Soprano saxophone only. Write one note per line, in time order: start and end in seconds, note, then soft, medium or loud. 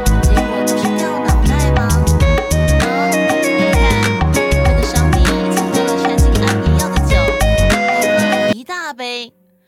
2.21 2.54 C#5 medium
2.52 2.85 D#5 medium
2.83 3.15 F5 loud
3.13 3.46 D#5 loud
3.44 3.76 C#5 loud
3.75 4.05 A#4 medium
4.05 4.19 A#4 medium
4.36 4.92 C#5 medium
7.11 7.39 C#5 loud
7.41 7.70 D#5 medium
7.73 8.04 F5 loud
8.03 8.53 D#5 loud